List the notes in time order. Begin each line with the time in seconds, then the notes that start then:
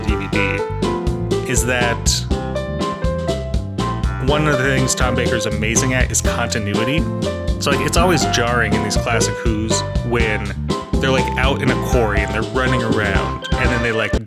Already playing: A4
0.08 G1 G2 G4, kick, closed hi-hat
0.32 G1 G2 B4, snare, closed hi-hat
0.58 A4, closed hi-hat
0.70 G1
0.82 F3 G3 A3 B3 D4 F4 B4, snare, closed hi-hat
1.06 B1, kick, closed hi-hat
1.20 A1
1.31 G4, snare, closed hi-hat
1.50 B4
1.56 G1 A4, kick, closed hi-hat
1.69 F1
1.81 G1 G3 D4 F4 B4, snare, closed hi-hat
2.06 B1, kick, closed hi-hat
2.30 C2 C3 E3 G3 C4, kick, snare, closed hi-hat
2.55 D5, closed hi-hat
2.67 D2
2.79 C4 E4 G4 C5, snare, closed hi-hat
2.92 muted fingered electric bass stroke
3.02 E2 C5, kick, closed hi-hat
3.17 snare
3.28 C2 E5, snare, closed hi-hat
3.54 G2, kick, closed hi-hat
3.78 A#1 A2 C4 E4 G4 C5, snare, closed hi-hat
4.03 B1 G2, kick, closed hi-hat
4.27 C2 C3 E3 G3 C4, kick, snare, closed hi-hat
4.52 D5, closed hi-hat
4.64 C2
4.77 C4 E4 G4 C5, snare, closed hi-hat
5.01 G2 C5, kick, closed hi-hat
5.14 E2, snare
5.25 C5, snare, closed hi-hat
5.51 D2, closed hi-hat
5.63 C2
5.75 A#1 C4 E4 G4 C5, snare, closed hi-hat
6.00 E1, kick, closed hi-hat
6.25 F2 D5, kick, snare, closed hi-hat
6.50 closed hi-hat
6.62 G2
6.74 C4 F4 A4 C5, snare, closed hi-hat
6.86 muted fingered electric bass stroke
6.98 A2 F3 A3 C4, kick, closed hi-hat
7.22 F2, snare, closed hi-hat
7.26 D5
7.47 G2, kick, closed hi-hat
7.71 F#1 A2 C4 F4 A4 C5, snare, closed hi-hat
7.96 G1 G2 F3 A3 B3, kick, closed hi-hat
8.15 G5
8.21 G1 G2 F5, snare, closed hi-hat
8.47 D2, closed hi-hat
8.71 F3 G3 A3 B3 D4 F4 B4, snare, closed hi-hat
8.96 B1 D5, kick, closed hi-hat
9.09 A1
9.14 A#4
9.20 B4, snare, closed hi-hat
9.46 G1, kick, closed hi-hat
9.57 F1
9.70 G1 G3 D4 F4 B4 D5, snare, closed hi-hat
9.95 B1, kick, closed hi-hat
10.19 C2 C3, kick, snare, closed hi-hat
10.45 closed hi-hat
10.56 D2
10.69 C4 E4 G4 C5, snare, closed hi-hat
10.81 muted fingered electric bass stroke
10.93 E2 E3 G3 C4, kick, closed hi-hat
11.06 snare
11.18 C2 A5, snare, closed hi-hat
11.43 G2, kick, closed hi-hat
11.66 A#1 A2 E3 G3 C4 E4 G4 C5, snare, closed hi-hat
11.90 B1 G2 G5, kick, closed hi-hat
12.15 C2 C3 E5, kick, snare
12.29 snare
12.41 snare
12.54 C2, snare
12.65 C4 E4 G4 C5, snare
12.78 snare
12.89 G2 E3 G3 C4, snare
13.03 E2, snare
13.15 C2 C3 C4 E4 G4 C5, kick, snare, crash
13.42 C5
13.51 C2 C3 C4 E4 G4 C5, kick, snare
13.58 E5
13.64 C2 C3 C4 E4 G4 C5 D5, kick, snare, crash
14.13 F1 F2 F3 A3 C4 E4 A4, kick, snare, crash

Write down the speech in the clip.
DVD, is that one of the things Tom Baker's amazing at is continuity. So like it's always jarring in these classic Who's when they're like out in a quarry and they're running around and then they like